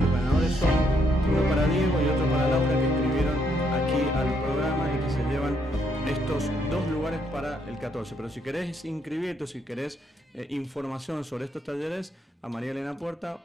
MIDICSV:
0, 0, Header, 1, 14, 480
1, 0, Start_track
1, 0, Key_signature, -3, "minor"
1, 0, Tempo, 638298
1, 480, Time_signature, 4, 2, 24, 8
1, 9839, End_track
2, 0, Start_track
2, 0, Title_t, "Violin section"
2, 0, Program_c, 0, 48
2, 0, Note_on_c, 0, 84, 102
2, 237, Note_off_c, 0, 84, 0
2, 477, Note_on_c, 0, 79, 105
2, 702, Note_off_c, 0, 79, 0
2, 715, Note_on_c, 0, 75, 80
2, 958, Note_off_c, 0, 75, 0
2, 962, Note_on_c, 0, 79, 76
2, 1201, Note_off_c, 0, 79, 0
2, 1203, Note_on_c, 0, 75, 77
2, 1442, Note_off_c, 0, 75, 0
2, 1442, Note_on_c, 0, 79, 81
2, 1664, Note_off_c, 0, 79, 0
2, 1679, Note_on_c, 0, 75, 74
2, 1918, Note_on_c, 0, 79, 82
2, 1919, Note_off_c, 0, 75, 0
2, 2159, Note_off_c, 0, 79, 0
2, 2159, Note_on_c, 0, 75, 77
2, 2399, Note_off_c, 0, 75, 0
2, 2402, Note_on_c, 0, 79, 82
2, 2624, Note_off_c, 0, 79, 0
2, 2642, Note_on_c, 0, 75, 79
2, 2881, Note_off_c, 0, 75, 0
2, 2882, Note_on_c, 0, 79, 87
2, 3117, Note_on_c, 0, 75, 87
2, 3121, Note_off_c, 0, 79, 0
2, 3358, Note_off_c, 0, 75, 0
2, 3364, Note_on_c, 0, 79, 93
2, 3585, Note_off_c, 0, 79, 0
2, 3602, Note_on_c, 0, 75, 90
2, 3837, Note_on_c, 0, 79, 100
2, 3841, Note_off_c, 0, 75, 0
2, 4073, Note_on_c, 0, 75, 95
2, 4078, Note_off_c, 0, 79, 0
2, 4316, Note_off_c, 0, 75, 0
2, 4319, Note_on_c, 0, 80, 88
2, 4543, Note_off_c, 0, 80, 0
2, 4556, Note_on_c, 0, 75, 91
2, 4798, Note_off_c, 0, 75, 0
2, 4798, Note_on_c, 0, 80, 97
2, 5039, Note_off_c, 0, 80, 0
2, 5039, Note_on_c, 0, 75, 89
2, 5279, Note_off_c, 0, 75, 0
2, 5279, Note_on_c, 0, 80, 94
2, 5503, Note_off_c, 0, 80, 0
2, 5514, Note_on_c, 0, 75, 85
2, 5757, Note_off_c, 0, 75, 0
2, 5765, Note_on_c, 0, 80, 98
2, 6001, Note_on_c, 0, 75, 88
2, 6002, Note_off_c, 0, 80, 0
2, 6232, Note_on_c, 0, 80, 82
2, 6240, Note_off_c, 0, 75, 0
2, 6459, Note_off_c, 0, 80, 0
2, 6468, Note_on_c, 0, 75, 83
2, 6714, Note_off_c, 0, 75, 0
2, 6716, Note_on_c, 0, 80, 84
2, 6952, Note_on_c, 0, 75, 81
2, 6958, Note_off_c, 0, 80, 0
2, 7196, Note_off_c, 0, 75, 0
2, 7199, Note_on_c, 0, 80, 75
2, 7423, Note_off_c, 0, 80, 0
2, 7430, Note_on_c, 0, 75, 75
2, 7675, Note_off_c, 0, 75, 0
2, 7679, Note_on_c, 0, 80, 77
2, 7909, Note_on_c, 0, 75, 76
2, 7919, Note_off_c, 0, 80, 0
2, 8154, Note_off_c, 0, 75, 0
2, 9839, End_track
3, 0, Start_track
3, 0, Title_t, "Violin section"
3, 0, Program_c, 1, 48
3, 0, Note_on_c, 1, 68, 119
3, 0, Note_on_c, 1, 80, 123
3, 295, Note_off_c, 1, 80, 0
3, 324, Note_off_c, 1, 68, 0
3, 474, Note_on_c, 1, 75, 125
3, 927, Note_off_c, 1, 75, 0
3, 956, Note_on_c, 1, 74, 111
3, 1428, Note_off_c, 1, 74, 0
3, 1437, Note_on_c, 1, 72, 127
3, 2386, Note_off_c, 1, 72, 0
3, 2395, Note_on_c, 1, 72, 127
3, 3338, Note_off_c, 1, 72, 0
3, 3355, Note_on_c, 1, 67, 113
3, 4063, Note_off_c, 1, 67, 0
3, 4314, Note_on_c, 1, 75, 127
3, 4767, Note_off_c, 1, 75, 0
3, 4791, Note_on_c, 1, 74, 127
3, 5265, Note_on_c, 1, 72, 127
3, 5275, Note_off_c, 1, 74, 0
3, 6213, Note_off_c, 1, 72, 0
3, 6232, Note_on_c, 1, 72, 127
3, 7177, Note_off_c, 1, 72, 0
3, 7196, Note_on_c, 1, 68, 103
3, 7918, Note_off_c, 1, 68, 0
3, 9839, End_track
4, 0, Start_track
4, 0, Title_t, "Viola section"
4, 0, Program_c, 2, 48
4, 0, Note_on_c, 2, 60, 81
4, 0, Note_on_c, 2, 65, 78
4, 221, Note_off_c, 2, 60, 0
4, 221, Note_off_c, 2, 65, 0
4, 237, Note_on_c, 2, 60, 69
4, 239, Note_on_c, 2, 63, 73
4, 297, Note_off_c, 2, 60, 0
4, 299, Note_off_c, 2, 63, 0
4, 482, Note_on_c, 2, 63, 104
4, 482, Note_on_c, 2, 72, 110
4, 704, Note_off_c, 2, 63, 0
4, 704, Note_off_c, 2, 72, 0
4, 717, Note_on_c, 2, 67, 77
4, 717, Note_on_c, 2, 75, 72
4, 958, Note_off_c, 2, 67, 0
4, 959, Note_off_c, 2, 75, 0
4, 961, Note_on_c, 2, 72, 77
4, 962, Note_on_c, 2, 63, 82
4, 1194, Note_off_c, 2, 63, 0
4, 1201, Note_off_c, 2, 72, 0
4, 1203, Note_on_c, 2, 63, 83
4, 1204, Note_on_c, 2, 67, 78
4, 1434, Note_off_c, 2, 63, 0
4, 1442, Note_off_c, 2, 67, 0
4, 1443, Note_on_c, 2, 63, 94
4, 1448, Note_on_c, 2, 72, 83
4, 1665, Note_off_c, 2, 63, 0
4, 1667, Note_off_c, 2, 72, 0
4, 1681, Note_on_c, 2, 75, 79
4, 1685, Note_on_c, 2, 67, 81
4, 1920, Note_off_c, 2, 75, 0
4, 1922, Note_off_c, 2, 67, 0
4, 1925, Note_on_c, 2, 63, 83
4, 1926, Note_on_c, 2, 72, 79
4, 2162, Note_off_c, 2, 63, 0
4, 2163, Note_off_c, 2, 72, 0
4, 2166, Note_on_c, 2, 67, 81
4, 2170, Note_on_c, 2, 75, 76
4, 2399, Note_on_c, 2, 63, 96
4, 2400, Note_on_c, 2, 72, 90
4, 2403, Note_off_c, 2, 67, 0
4, 2405, Note_off_c, 2, 75, 0
4, 2623, Note_off_c, 2, 63, 0
4, 2623, Note_off_c, 2, 72, 0
4, 2640, Note_on_c, 2, 75, 80
4, 2643, Note_on_c, 2, 67, 84
4, 2880, Note_off_c, 2, 75, 0
4, 2881, Note_off_c, 2, 67, 0
4, 2882, Note_on_c, 2, 63, 93
4, 2885, Note_on_c, 2, 72, 89
4, 3117, Note_on_c, 2, 67, 97
4, 3117, Note_on_c, 2, 75, 89
4, 3121, Note_off_c, 2, 63, 0
4, 3122, Note_off_c, 2, 72, 0
4, 3358, Note_off_c, 2, 67, 0
4, 3358, Note_off_c, 2, 75, 0
4, 3358, Note_on_c, 2, 72, 93
4, 3359, Note_on_c, 2, 63, 93
4, 3582, Note_off_c, 2, 72, 0
4, 3583, Note_off_c, 2, 63, 0
4, 3594, Note_on_c, 2, 67, 89
4, 3595, Note_on_c, 2, 75, 83
4, 3837, Note_off_c, 2, 67, 0
4, 3837, Note_off_c, 2, 75, 0
4, 3838, Note_on_c, 2, 63, 84
4, 3840, Note_on_c, 2, 72, 86
4, 4079, Note_off_c, 2, 63, 0
4, 4079, Note_on_c, 2, 67, 96
4, 4080, Note_off_c, 2, 72, 0
4, 4080, Note_on_c, 2, 75, 93
4, 4319, Note_off_c, 2, 67, 0
4, 4320, Note_off_c, 2, 75, 0
4, 4321, Note_on_c, 2, 63, 99
4, 4321, Note_on_c, 2, 72, 99
4, 4543, Note_off_c, 2, 63, 0
4, 4544, Note_off_c, 2, 72, 0
4, 4561, Note_on_c, 2, 68, 94
4, 4561, Note_on_c, 2, 75, 87
4, 4800, Note_off_c, 2, 68, 0
4, 4800, Note_off_c, 2, 75, 0
4, 4802, Note_on_c, 2, 60, 100
4, 4805, Note_on_c, 2, 72, 100
4, 5041, Note_off_c, 2, 60, 0
4, 5041, Note_on_c, 2, 68, 91
4, 5042, Note_off_c, 2, 72, 0
4, 5042, Note_on_c, 2, 63, 97
4, 5271, Note_off_c, 2, 63, 0
4, 5279, Note_on_c, 2, 72, 101
4, 5280, Note_off_c, 2, 68, 0
4, 5280, Note_on_c, 2, 63, 102
4, 5503, Note_off_c, 2, 63, 0
4, 5503, Note_off_c, 2, 72, 0
4, 5520, Note_on_c, 2, 68, 93
4, 5522, Note_on_c, 2, 75, 89
4, 5755, Note_on_c, 2, 72, 78
4, 5756, Note_on_c, 2, 63, 87
4, 5760, Note_off_c, 2, 68, 0
4, 5761, Note_off_c, 2, 75, 0
4, 5991, Note_on_c, 2, 75, 88
4, 5992, Note_on_c, 2, 68, 87
4, 5997, Note_off_c, 2, 72, 0
4, 5998, Note_off_c, 2, 63, 0
4, 6232, Note_on_c, 2, 72, 89
4, 6233, Note_on_c, 2, 63, 93
4, 6236, Note_off_c, 2, 68, 0
4, 6236, Note_off_c, 2, 75, 0
4, 6459, Note_off_c, 2, 63, 0
4, 6459, Note_off_c, 2, 72, 0
4, 6471, Note_on_c, 2, 75, 86
4, 6475, Note_on_c, 2, 68, 79
4, 6713, Note_on_c, 2, 63, 93
4, 6714, Note_on_c, 2, 72, 88
4, 6715, Note_off_c, 2, 75, 0
4, 6717, Note_off_c, 2, 68, 0
4, 6955, Note_on_c, 2, 75, 81
4, 6956, Note_off_c, 2, 63, 0
4, 6956, Note_on_c, 2, 68, 89
4, 6957, Note_off_c, 2, 72, 0
4, 7194, Note_on_c, 2, 63, 89
4, 7194, Note_on_c, 2, 72, 85
4, 7198, Note_off_c, 2, 68, 0
4, 7198, Note_off_c, 2, 75, 0
4, 7420, Note_off_c, 2, 63, 0
4, 7420, Note_off_c, 2, 72, 0
4, 7429, Note_on_c, 2, 68, 75
4, 7430, Note_on_c, 2, 75, 75
4, 7670, Note_on_c, 2, 72, 70
4, 7671, Note_on_c, 2, 63, 78
4, 7675, Note_off_c, 2, 68, 0
4, 7675, Note_off_c, 2, 75, 0
4, 7914, Note_on_c, 2, 68, 74
4, 7914, Note_on_c, 2, 75, 73
4, 7915, Note_off_c, 2, 72, 0
4, 7916, Note_off_c, 2, 63, 0
4, 8157, Note_off_c, 2, 68, 0
4, 8157, Note_off_c, 2, 75, 0
4, 9839, End_track
5, 0, Start_track
5, 0, Title_t, "Analog synth pad"
5, 0, Program_c, 3, 89
5, 0, Note_on_c, 3, 53, 92
5, 0, Note_on_c, 3, 60, 106
5, 0, Note_on_c, 3, 65, 89
5, 0, Note_on_c, 3, 68, 96
5, 467, Note_off_c, 3, 60, 0
5, 472, Note_on_c, 3, 67, 117
5, 473, Note_on_c, 3, 48, 118
5, 476, Note_on_c, 3, 60, 121
5, 476, Note_on_c, 3, 72, 119
5, 480, Note_off_c, 3, 65, 0
5, 480, Note_off_c, 3, 68, 0
5, 482, Note_off_c, 3, 53, 0
5, 4286, Note_off_c, 3, 48, 0
5, 4286, Note_off_c, 3, 67, 0
5, 4288, Note_off_c, 3, 60, 0
5, 4288, Note_off_c, 3, 72, 0
5, 4321, Note_on_c, 3, 60, 108
5, 4322, Note_on_c, 3, 68, 105
5, 4323, Note_on_c, 3, 72, 100
5, 4327, Note_on_c, 3, 48, 99
5, 8131, Note_off_c, 3, 60, 0
5, 8131, Note_off_c, 3, 72, 0
5, 8133, Note_off_c, 3, 48, 0
5, 8161, Note_off_c, 3, 68, 0
5, 9839, End_track
6, 0, Start_track
6, 0, Title_t, "French horn section"
6, 0, Program_c, 4, 60
6, 0, Note_on_c, 4, 56, 96
6, 0, Note_on_c, 4, 65, 103
6, 206, Note_off_c, 4, 56, 0
6, 238, Note_off_c, 4, 65, 0
6, 477, Note_on_c, 4, 63, 117
6, 928, Note_off_c, 4, 63, 0
6, 953, Note_on_c, 4, 62, 117
6, 1432, Note_on_c, 4, 60, 115
6, 1436, Note_off_c, 4, 62, 0
6, 2383, Note_off_c, 4, 60, 0
6, 2392, Note_on_c, 4, 60, 127
6, 3337, Note_off_c, 4, 60, 0
6, 3356, Note_on_c, 4, 55, 127
6, 4064, Note_off_c, 4, 55, 0
6, 4317, Note_on_c, 4, 63, 127
6, 4768, Note_off_c, 4, 63, 0
6, 4797, Note_on_c, 4, 62, 127
6, 5277, Note_on_c, 4, 60, 127
6, 5279, Note_off_c, 4, 62, 0
6, 6229, Note_off_c, 4, 60, 0
6, 6238, Note_on_c, 4, 60, 127
6, 7180, Note_off_c, 4, 60, 0
6, 7194, Note_on_c, 4, 56, 117
6, 7917, Note_off_c, 4, 56, 0
6, 9839, End_track
7, 0, Start_track
7, 0, Title_t, "Synth arpeggio sound"
7, 0, Program_c, 5, 84
7, 0, Note_on_c, 5, 53, 120
7, 141, Note_off_c, 5, 53, 0
7, 237, Note_on_c, 5, 60, 87
7, 382, Note_off_c, 5, 60, 0
7, 479, Note_on_c, 5, 48, 127
7, 623, Note_off_c, 5, 48, 0
7, 720, Note_on_c, 5, 51, 80
7, 864, Note_off_c, 5, 51, 0
7, 959, Note_on_c, 5, 55, 84
7, 1103, Note_off_c, 5, 55, 0
7, 1198, Note_on_c, 5, 48, 111
7, 1343, Note_off_c, 5, 48, 0
7, 1679, Note_on_c, 5, 55, 84
7, 1823, Note_off_c, 5, 55, 0
7, 1918, Note_on_c, 5, 48, 127
7, 2062, Note_off_c, 5, 48, 0
7, 2157, Note_on_c, 5, 60, 92
7, 2302, Note_off_c, 5, 60, 0
7, 2398, Note_on_c, 5, 48, 123
7, 2543, Note_off_c, 5, 48, 0
7, 2639, Note_on_c, 5, 51, 82
7, 2783, Note_off_c, 5, 51, 0
7, 2879, Note_on_c, 5, 55, 95
7, 3023, Note_off_c, 5, 55, 0
7, 3115, Note_on_c, 5, 48, 119
7, 3261, Note_off_c, 5, 48, 0
7, 3594, Note_on_c, 5, 55, 84
7, 3740, Note_off_c, 5, 55, 0
7, 3833, Note_on_c, 5, 48, 116
7, 3979, Note_off_c, 5, 48, 0
7, 4074, Note_on_c, 5, 60, 90
7, 4220, Note_off_c, 5, 60, 0
7, 4311, Note_on_c, 5, 56, 127
7, 4458, Note_off_c, 5, 56, 0
7, 4552, Note_on_c, 5, 60, 87
7, 4699, Note_off_c, 5, 60, 0
7, 4796, Note_on_c, 5, 60, 88
7, 4941, Note_off_c, 5, 60, 0
7, 5033, Note_on_c, 5, 56, 119
7, 5179, Note_off_c, 5, 56, 0
7, 5515, Note_on_c, 5, 63, 95
7, 5660, Note_off_c, 5, 63, 0
7, 5757, Note_on_c, 5, 56, 124
7, 5902, Note_off_c, 5, 56, 0
7, 5994, Note_on_c, 5, 68, 88
7, 6140, Note_off_c, 5, 68, 0
7, 6234, Note_on_c, 5, 56, 127
7, 6380, Note_off_c, 5, 56, 0
7, 6479, Note_on_c, 5, 60, 90
7, 6623, Note_off_c, 5, 60, 0
7, 6719, Note_on_c, 5, 63, 100
7, 6864, Note_off_c, 5, 63, 0
7, 6959, Note_on_c, 5, 56, 113
7, 7103, Note_off_c, 5, 56, 0
7, 7437, Note_on_c, 5, 63, 84
7, 7582, Note_off_c, 5, 63, 0
7, 7676, Note_on_c, 5, 56, 124
7, 7821, Note_off_c, 5, 56, 0
7, 7916, Note_on_c, 5, 68, 87
7, 8061, Note_off_c, 5, 68, 0
7, 9839, End_track
8, 0, Start_track
8, 0, Title_t, "Cello section"
8, 0, Program_c, 6, 48
8, 245, Note_on_c, 6, 41, 57
8, 305, Note_off_c, 6, 41, 0
8, 483, Note_on_c, 6, 51, 115
8, 705, Note_off_c, 6, 51, 0
8, 723, Note_on_c, 6, 53, 93
8, 961, Note_off_c, 6, 53, 0
8, 962, Note_on_c, 6, 55, 110
8, 1201, Note_off_c, 6, 55, 0
8, 1202, Note_on_c, 6, 53, 88
8, 1436, Note_off_c, 6, 53, 0
8, 1439, Note_on_c, 6, 51, 97
8, 1679, Note_off_c, 6, 51, 0
8, 1685, Note_on_c, 6, 50, 96
8, 1922, Note_off_c, 6, 50, 0
8, 1923, Note_on_c, 6, 51, 101
8, 2402, Note_off_c, 6, 51, 0
8, 2405, Note_on_c, 6, 53, 113
8, 2882, Note_off_c, 6, 53, 0
8, 2884, Note_on_c, 6, 51, 105
8, 3117, Note_off_c, 6, 51, 0
8, 3126, Note_on_c, 6, 55, 102
8, 3358, Note_off_c, 6, 55, 0
8, 3365, Note_on_c, 6, 51, 113
8, 3600, Note_on_c, 6, 50, 109
8, 3602, Note_off_c, 6, 51, 0
8, 3835, Note_off_c, 6, 50, 0
8, 3839, Note_on_c, 6, 51, 106
8, 4077, Note_on_c, 6, 50, 101
8, 4079, Note_off_c, 6, 51, 0
8, 4317, Note_on_c, 6, 48, 114
8, 4319, Note_off_c, 6, 50, 0
8, 4796, Note_on_c, 6, 50, 113
8, 4798, Note_off_c, 6, 48, 0
8, 5036, Note_on_c, 6, 51, 115
8, 5038, Note_off_c, 6, 50, 0
8, 5278, Note_off_c, 6, 51, 0
8, 5280, Note_on_c, 6, 53, 119
8, 5518, Note_on_c, 6, 51, 106
8, 5520, Note_off_c, 6, 53, 0
8, 5759, Note_off_c, 6, 51, 0
8, 5761, Note_on_c, 6, 53, 101
8, 5996, Note_off_c, 6, 53, 0
8, 6003, Note_on_c, 6, 51, 106
8, 6242, Note_off_c, 6, 51, 0
8, 6243, Note_on_c, 6, 53, 127
8, 6722, Note_off_c, 6, 53, 0
8, 6722, Note_on_c, 6, 51, 108
8, 7201, Note_off_c, 6, 51, 0
8, 7201, Note_on_c, 6, 53, 105
8, 7440, Note_off_c, 6, 53, 0
8, 7441, Note_on_c, 6, 51, 98
8, 7676, Note_off_c, 6, 51, 0
8, 7676, Note_on_c, 6, 48, 76
8, 7913, Note_off_c, 6, 48, 0
8, 9839, End_track
9, 0, Start_track
9, 0, Title_t, "Analog synth bass"
9, 0, Program_c, 7, 38
9, 0, Note_on_c, 7, 41, 119
9, 142, Note_off_c, 7, 41, 0
9, 241, Note_on_c, 7, 53, 82
9, 385, Note_off_c, 7, 53, 0
9, 481, Note_on_c, 7, 36, 112
9, 625, Note_off_c, 7, 36, 0
9, 718, Note_on_c, 7, 36, 92
9, 862, Note_off_c, 7, 36, 0
9, 957, Note_on_c, 7, 48, 79
9, 1102, Note_off_c, 7, 48, 0
9, 1199, Note_on_c, 7, 36, 125
9, 1343, Note_off_c, 7, 36, 0
9, 1439, Note_on_c, 7, 48, 83
9, 1583, Note_off_c, 7, 48, 0
9, 1679, Note_on_c, 7, 48, 86
9, 1823, Note_off_c, 7, 48, 0
9, 1917, Note_on_c, 7, 36, 117
9, 2062, Note_off_c, 7, 36, 0
9, 2160, Note_on_c, 7, 36, 88
9, 2304, Note_off_c, 7, 36, 0
9, 2398, Note_on_c, 7, 36, 117
9, 2542, Note_off_c, 7, 36, 0
9, 2638, Note_on_c, 7, 36, 86
9, 2782, Note_off_c, 7, 36, 0
9, 2877, Note_on_c, 7, 48, 88
9, 3022, Note_off_c, 7, 48, 0
9, 3121, Note_on_c, 7, 36, 107
9, 3265, Note_off_c, 7, 36, 0
9, 3360, Note_on_c, 7, 48, 82
9, 3504, Note_off_c, 7, 48, 0
9, 3600, Note_on_c, 7, 48, 80
9, 3744, Note_off_c, 7, 48, 0
9, 3836, Note_on_c, 7, 36, 127
9, 3981, Note_off_c, 7, 36, 0
9, 4079, Note_on_c, 7, 36, 99
9, 4223, Note_off_c, 7, 36, 0
9, 4316, Note_on_c, 7, 44, 125
9, 4461, Note_off_c, 7, 44, 0
9, 4559, Note_on_c, 7, 44, 93
9, 4703, Note_off_c, 7, 44, 0
9, 4796, Note_on_c, 7, 56, 96
9, 4941, Note_off_c, 7, 56, 0
9, 5035, Note_on_c, 7, 44, 110
9, 5181, Note_off_c, 7, 44, 0
9, 5275, Note_on_c, 7, 56, 83
9, 5421, Note_off_c, 7, 56, 0
9, 5517, Note_on_c, 7, 56, 88
9, 5662, Note_off_c, 7, 56, 0
9, 5755, Note_on_c, 7, 44, 127
9, 5900, Note_off_c, 7, 44, 0
9, 5993, Note_on_c, 7, 44, 81
9, 6139, Note_off_c, 7, 44, 0
9, 6232, Note_on_c, 7, 44, 108
9, 6378, Note_off_c, 7, 44, 0
9, 6476, Note_on_c, 7, 44, 93
9, 6621, Note_off_c, 7, 44, 0
9, 6714, Note_on_c, 7, 56, 91
9, 6860, Note_off_c, 7, 56, 0
9, 6953, Note_on_c, 7, 44, 118
9, 7099, Note_off_c, 7, 44, 0
9, 7193, Note_on_c, 7, 56, 82
9, 7339, Note_off_c, 7, 56, 0
9, 7433, Note_on_c, 7, 56, 84
9, 7579, Note_off_c, 7, 56, 0
9, 7672, Note_on_c, 7, 44, 127
9, 7818, Note_off_c, 7, 44, 0
9, 7911, Note_on_c, 7, 44, 84
9, 8058, Note_off_c, 7, 44, 0
9, 9839, End_track
10, 0, Start_track
10, 0, Title_t, "Sub bass"
10, 0, Program_c, 8, 38
10, 0, Note_on_c, 8, 29, 104
10, 478, Note_off_c, 8, 29, 0
10, 482, Note_on_c, 8, 36, 99
10, 4318, Note_on_c, 8, 32, 101
10, 4329, Note_off_c, 8, 36, 0
10, 8159, Note_off_c, 8, 32, 0
10, 9839, End_track
11, 0, Start_track
11, 0, Title_t, "Double bass section"
11, 0, Program_c, 10, 48
11, 3, Note_on_c, 10, 29, 94
11, 63, Note_off_c, 10, 29, 0
11, 245, Note_on_c, 10, 29, 64
11, 305, Note_off_c, 10, 29, 0
11, 484, Note_on_c, 10, 36, 93
11, 4292, Note_off_c, 10, 36, 0
11, 4318, Note_on_c, 10, 32, 102
11, 7978, Note_off_c, 10, 32, 0
11, 9839, End_track
12, 0, Start_track
12, 0, Title_t, "Impact"
12, 0, Program_c, 11, 103
12, 480, Note_on_c, 11, 60, 97
12, 2400, Note_off_c, 11, 60, 0
12, 9839, End_track
13, 0, Start_track
13, 0, Title_t, "Reverse cymbal"
13, 0, Program_c, 12, 119
13, 0, Note_on_c, 12, 60, 61
13, 479, Note_off_c, 12, 60, 0
13, 9839, End_track
14, 0, Start_track
14, 0, Title_t, "Taiko and cinematic ensemble drums"
14, 0, Note_on_c, 9, 47, 89
14, 72, Note_off_c, 9, 47, 0
14, 239, Note_on_c, 9, 43, 95
14, 314, Note_off_c, 9, 43, 0
14, 478, Note_on_c, 9, 41, 103
14, 553, Note_off_c, 9, 41, 0
14, 1199, Note_on_c, 9, 41, 89
14, 1274, Note_off_c, 9, 41, 0
14, 2399, Note_on_c, 9, 41, 106
14, 2474, Note_off_c, 9, 41, 0
14, 3120, Note_on_c, 9, 41, 87
14, 3195, Note_off_c, 9, 41, 0
14, 4317, Note_on_c, 9, 41, 112
14, 4392, Note_off_c, 9, 41, 0
14, 4559, Note_on_c, 9, 37, 50
14, 4634, Note_off_c, 9, 37, 0
14, 5036, Note_on_c, 9, 41, 97
14, 5111, Note_off_c, 9, 41, 0
14, 5517, Note_on_c, 9, 37, 47
14, 5593, Note_off_c, 9, 37, 0
14, 6236, Note_on_c, 9, 41, 112
14, 6311, Note_off_c, 9, 41, 0
14, 6956, Note_on_c, 9, 41, 96
14, 7031, Note_off_c, 9, 41, 0
14, 7436, Note_on_c, 9, 45, 92
14, 7511, Note_off_c, 9, 45, 0
14, 7674, Note_on_c, 9, 47, 89
14, 7750, Note_off_c, 9, 47, 0
14, 7920, Note_on_c, 9, 43, 96
14, 7995, Note_off_c, 9, 43, 0
14, 9839, End_track
0, 0, End_of_file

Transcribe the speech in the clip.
Los ganadores son uno para Diego y otro para Laura que escribieron aquí al programa y que se llevan estos dos lugares para el 14. Pero si querés inscribirte si querés eh, información sobre estos talleres, a María Elena Puerta